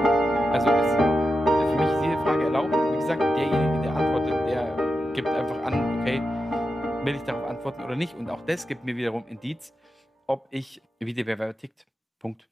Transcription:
0.00 0.63 A#1 medium
0.00 0.63 A#2 medium
0.00 0.04 D4 medium
0.00 0.56 D4 medium
0.00 0.04 G#4 medium
0.00 0.04 A#4 medium
0.00 1.01 D5 medium
0.00 0.05 F5 medium
0.00 0.36 G#5 medium
0.04 0.57 G#4 medium
0.04 0.57 A#4 medium
0.04 0.50 F5 medium
0.36 0.51 G#5 medium
0.51 0.66 F5 medium
0.66 0.93 D4 medium
0.66 0.93 G#4 medium
0.66 0.94 A#4 medium
0.66 0.94 F5 medium
0.98 3.48 D#2 medium
0.98 3.48 D#3 medium
0.98 1.38 D#4 medium
0.98 1.38 G4 medium
0.98 1.38 A#4 medium
0.98 1.38 G5 medium
1.46 1.72 D#4 medium
1.46 1.72 G4 medium
1.46 1.73 A#4 medium
1.46 1.73 A#5 medium
1.77 2.17 D#4 medium
1.77 2.17 G4 medium
1.77 2.17 A#4 medium
1.77 2.17 G5 medium
2.25 2.65 D#4 medium
2.25 2.65 G4 medium
2.25 2.65 A#4 medium
2.25 2.65 D#5 medium
2.72 3.12 D#4 medium
2.72 3.12 G4 medium
2.72 3.12 A#4 medium
2.72 3.12 A#5 medium
3.19 3.46 D#4 medium
3.19 3.46 G4 medium
3.19 3.46 A#4 medium
3.19 3.47 G5 medium
3.51 5.69 D#2 medium
3.51 5.69 D#3 medium
3.51 3.91 D#4 medium
3.51 3.91 G4 medium
3.51 3.91 A#4 medium
3.51 3.91 G5 medium
3.98 4.25 D#4 medium
3.98 4.25 G4 medium
3.98 4.25 A#4 medium
3.98 4.25 G5 medium
4.30 4.70 D#4 medium
4.30 4.70 G4 medium
4.30 4.70 A#4 medium
4.30 4.70 G5 medium
4.77 5.17 D#4 medium
4.77 5.17 G4 medium
4.77 5.17 A#4 medium
4.77 5.17 D#5 medium
5.25 5.64 D#4 medium
5.25 5.64 G4 medium
5.25 5.65 A#4 medium
5.25 5.65 G5 medium
5.72 8.21 A#1 medium
5.72 8.21 A#2 medium
5.72 6.37 D4 medium
5.72 6.38 G#4 medium
5.72 6.38 A#4 medium
5.72 6.38 F5 medium
6.51 6.78 D4 medium
6.51 6.78 G#4 medium
6.51 6.78 A#4 medium
6.51 6.78 F5 medium
6.83 7.22 D4 medium
6.83 7.22 G#4 medium
6.83 7.23 A#4 medium
6.83 7.23 F5 medium
7.30 7.70 D4 medium
7.30 7.70 G#4 medium
7.30 7.70 A#4 medium
7.30 7.70 D5 medium
7.78 8.17 D4 medium
7.78 8.17 G#4 medium
7.78 8.17 A#4 medium
7.78 8.18 F5 medium
8.25 10.74 A#1 medium
8.25 10.75 A#2 medium
8.25 8.52 D4 medium
8.25 8.52 G#4 medium
8.25 8.52 A#4 medium
8.25 8.52 C5 medium
8.57 8.96 D4 medium
8.57 8.96 G#4 medium
8.57 8.97 A#4 medium
8.57 8.97 G5 medium
9.04 9.30 D4 medium
9.04 9.31 G#4 medium
9.04 9.31 A#4 medium
9.04 9.31 D5 medium
9.36 9.75 D4 medium
9.36 9.75 G#4 medium
9.36 9.76 A#4 medium
9.36 9.76 C5 medium
9.83 10.22 D4 medium
9.83 10.22 G#4 medium
9.83 10.23 A#4 medium
9.83 10.23 D5 medium
10.15 10.30 A#5 medium
10.30 10.70 D4 medium
10.30 10.70 G#4 medium
10.30 10.70 A#4 medium
10.30 10.45 F5 medium
10.30 10.46 G#5 medium
10.46 10.76 F5 medium
10.77 11.04 D4 medium
10.77 11.04 G#4 medium
10.77 11.04 A#4 medium
10.77 11.07 D5 medium
10.77 11.04 F5 medium

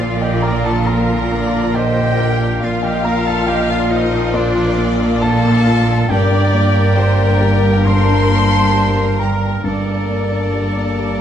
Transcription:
0.00 2.58 A#1 medium
0.00 0.84 A#2 medium
0.00 2.58 A#2 medium
0.00 2.57 D3 medium
0.00 1.10 F3 medium
0.00 1.32 A#3 medium
0.00 2.57 A#3 medium
0.00 0.14 D4 medium
0.00 0.20 F4 medium
0.00 0.35 F4 medium
0.00 2.58 F4 medium
0.00 0.21 D5 loud
0.00 0.88 D5 medium
0.00 0.18 F5 medium
0.00 0.22 F5 loud
0.21 0.45 G4 medium
0.21 0.57 A#4 medium
0.21 0.43 D#5 medium
0.21 0.44 G5 medium
0.21 0.42 G5 medium
0.42 0.79 F4 medium
0.42 0.67 A#4 medium
0.42 0.66 G5 loud
0.42 0.63 A#5 medium
0.42 0.65 A#5 medium
0.65 1.01 D4 medium
0.65 0.89 A4 medium
0.65 0.87 F5 medium
0.65 0.85 A5 loud
0.65 0.87 A5 medium
0.86 2.58 A#2 medium
0.86 1.77 A#4 medium
0.86 1.32 A#4 medium
0.86 1.74 F5 medium
0.86 1.70 A#5 loud
0.86 1.75 A#5 medium
1.10 1.45 F3 medium
1.31 1.67 A#3 medium
1.31 1.75 D5 medium
1.54 1.88 D4 medium
1.74 2.11 F4 medium
1.74 2.65 G4 loud
1.74 2.19 C5 medium
1.74 2.34 D#5 loud
1.74 2.58 G5 loud
1.74 2.62 G5 loud
1.97 2.32 A#4 medium
2.19 2.53 F4 medium
2.19 2.62 A#4 medium
2.40 2.75 D4 medium
2.60 6.06 A#1 medium
2.60 4.30 A#2 medium
2.60 6.05 A#2 medium
2.60 6.05 A#3 medium
2.60 6.05 F4 medium
2.60 6.06 F4 medium
2.60 2.86 F4 medium
2.60 2.84 D5 medium
2.60 2.81 F5 medium
2.60 2.83 F5 medium
2.60 4.35 F5 loud
2.83 3.18 F3 medium
2.83 3.07 G4 medium
2.83 3.05 D#5 medium
2.83 3.05 G5 medium
2.83 3.03 G5 medium
3.04 3.40 A#3 medium
3.04 3.29 A#4 medium
3.04 3.27 G5 medium
3.04 3.26 A#5 medium
3.04 3.25 A#5 loud
3.25 3.61 D4 medium
3.25 3.50 A4 medium
3.25 3.49 F5 medium
3.25 3.47 A5 medium
3.25 3.47 A5 loud
3.46 3.82 F4 medium
3.46 3.70 G4 medium
3.46 3.69 D#5 loud
3.46 3.69 G5 loud
3.46 3.67 G5 loud
3.68 3.93 F4 medium
3.68 4.04 A#4 medium
3.68 3.91 D5 medium
3.68 3.90 F5 medium
3.68 3.90 F5 loud
3.90 4.36 D#4 medium
3.90 4.25 F4 medium
3.90 4.34 C5 loud
3.90 4.30 D#5 loud
3.90 4.33 D#5 loud
4.11 4.46 D4 medium
4.33 6.05 A#2 medium
4.33 4.95 D4 loud
4.33 5.23 A#4 loud
4.33 4.78 C5 medium
4.33 5.22 D5 loud
4.33 5.19 D5 loud
4.56 4.92 F3 medium
4.77 5.13 A#3 medium
4.77 6.10 A#3 loud
5.00 5.35 D4 medium
5.21 5.57 F4 medium
5.21 6.12 A4 loud
5.21 6.10 F5 loud
5.21 6.05 A5 loud
5.21 6.09 A5 loud
5.45 5.79 A#3 medium
5.66 6.01 F4 medium
5.88 6.09 D4 medium
6.09 9.61 G1 medium
6.09 7.82 G2 medium
6.09 9.61 G2 medium
6.09 9.49 A#3 medium
6.09 9.49 D4 medium
6.09 7.88 G4 medium
6.09 9.61 A#4 medium
6.09 7.59 D5 loud
6.09 6.95 D5 loud
6.09 7.82 G5 loud
6.09 7.83 G5 loud
6.31 6.66 D3 medium
6.54 6.88 A#3 medium
6.75 7.10 D4 medium
6.97 7.32 G4 medium
6.97 7.42 C5 medium
7.19 7.55 A#4 medium
7.41 7.77 G4 medium
7.41 8.74 A#4 medium
7.64 7.99 D4 medium
7.86 9.60 G2 medium
7.86 9.19 C5 loud
7.86 9.20 A5 loud
7.86 9.19 C6 loud
7.86 9.16 C6 loud
8.09 8.44 D3 medium
8.31 8.66 A#3 medium
8.52 8.88 D4 medium
8.74 9.10 G4 medium
8.74 9.19 A#4 medium
8.96 9.33 A#4 medium
9.19 9.55 G4 medium
9.19 9.67 A#4 medium
9.19 9.65 A#4 medium
9.19 9.65 G5 medium
9.19 9.61 A#5 medium
9.19 9.65 A#5 medium
9.42 9.78 D4 medium
9.64 11.21 G1 medium
9.64 11.21 G2 medium
9.64 11.21 A#3 medium
9.64 11.21 D4 medium
9.64 11.21 A4 medium
9.64 11.21 A#4 medium
9.64 11.21 D5 medium
9.64 11.21 A5 medium
9.87 10.23 D3 soft
10.08 10.45 A#3 soft
10.31 10.68 D4 soft
10.54 10.90 G4 soft
10.77 11.13 A#3 soft
10.99 11.21 G4 soft

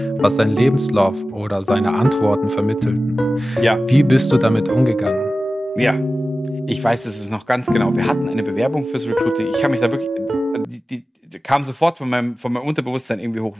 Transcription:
0.00 0.53 C#3 medium
0.00 0.53 A3 soft
0.00 0.16 E4 medium
0.00 0.15 C#5 loud
0.19 0.55 C#4 medium
0.19 0.58 A4 medium
0.57 0.91 C#3 soft
0.57 1.29 A3 medium
0.57 0.91 E4 medium
0.57 1.28 F#4 medium
1.68 2.05 A3 medium
1.68 2.08 F#4 medium
2.05 2.78 C#4 medium
2.05 2.77 A4 loud
2.81 3.90 B2 medium
2.81 3.91 A3 medium
2.81 3.19 D4 medium
3.18 3.37 D4 medium
3.18 3.36 B4 medium
3.57 4.28 F4 medium
3.57 4.34 C#5 medium
3.94 4.65 D#3 medium
3.94 4.66 G3 medium
3.94 4.31 C#4 medium
4.31 4.67 C#4 medium
4.31 4.66 A#4 medium
4.69 5.05 D#4 medium
4.69 5.08 C5 loud
5.06 7.28 G4 medium
5.06 7.28 D#5 medium
5.82 6.90 D3 medium
5.82 6.91 C4 medium
5.82 6.91 F#4 medium
7.68 8.22 C#3 medium
7.68 8.22 F3 soft
7.68 8.05 A3 medium
7.68 8.22 B3 medium
7.68 8.07 F4 medium
8.05 9.10 C#4 medium
8.05 9.16 A4 medium
9.12 9.19 A#4 medium
9.17 9.55 E4 medium
9.17 9.57 B4 loud
9.54 10.27 C#5 loud
9.58 10.29 E4 medium
10.30 10.65 C#4 medium
10.30 10.65 A4 medium

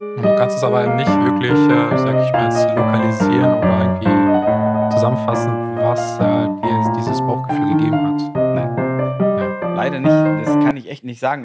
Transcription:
0.00 0.20 G#3 medium
0.00 0.21 D5 medium
0.23 0.49 G3 medium
0.23 1.05 D#5 medium
0.65 0.85 G#3 medium
0.86 1.07 A#3 medium
1.07 1.33 G2 medium
1.07 1.33 D5 medium
1.49 1.76 D3 medium
1.49 1.70 A#4 medium
1.70 1.91 C5 medium
1.91 2.18 C3 medium
1.91 2.12 D5 medium
2.12 2.34 D#5 medium
2.34 2.60 A#2 medium
2.34 2.55 F5 medium
2.55 2.76 D#5 medium
2.77 3.04 A2 medium
2.77 2.98 D5 medium
2.99 3.20 C5 medium
3.20 3.46 G2 medium
3.20 3.41 A#4 medium
3.41 3.62 D#5 medium
3.62 3.89 F#2 medium
3.62 3.89 D5 medium
4.05 4.32 G2 medium
4.05 4.26 C5 medium
4.26 4.34 D#5 medium
4.34 4.42 F#5 medium
4.42 4.50 D#5 medium
4.47 5.30 A2 medium
4.47 4.58 F#5 medium
4.58 4.67 D#5 soft
4.66 4.74 F#5 soft
4.74 4.82 D#5 medium
4.82 4.90 F#5 medium
4.91 5.32 D#5 medium
5.33 6.17 A#2 medium
5.33 5.60 D5 medium
5.77 5.98 D#5 medium
5.98 6.19 F5 medium
6.19 6.47 G2 medium
6.19 6.46 D#5 medium
6.63 6.84 A2 medium
6.63 6.90 A#5 medium
6.85 7.06 A#2 medium
7.06 7.33 C3 soft
7.06 7.33 A5 medium
7.49 7.70 D3 medium
7.49 7.76 G5 medium
7.71 7.92 D#3 medium
7.93 8.19 D3 medium
7.93 8.19 F5 medium
8.35 8.56 C3 medium
8.35 8.61 D#5 medium
8.57 8.77 A#2 medium
8.77 9.04 C3 medium
8.77 8.98 C5 medium
8.99 9.19 D5 medium
9.20 9.46 G3 medium
9.20 9.40 D#5 medium
9.41 9.62 C5 medium
9.62 9.88 F3 medium
9.62 9.88 D5 medium
10.04 10.30 D#3 medium
10.04 10.25 D#5 medium
10.25 10.46 C5 medium
10.46 10.71 D3 medium
10.46 10.67 D5 medium
10.68 10.71 D#5 medium

